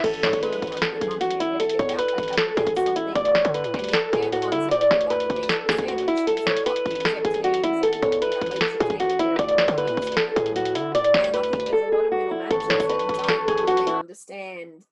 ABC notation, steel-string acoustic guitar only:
X:1
M:4/4
L:1/8
Q:1/4=154
K:A
V:1 name="Steel-string acoustic guitar"
A c B2 A G F E | A c B2 A G F E | d c B2 A G F E | d c B2 A G F E |
A c B2 A G F E | A c B2 A G F E | d c B2 A G F E | d c B2 A G F E |
A c B2 A G F E |]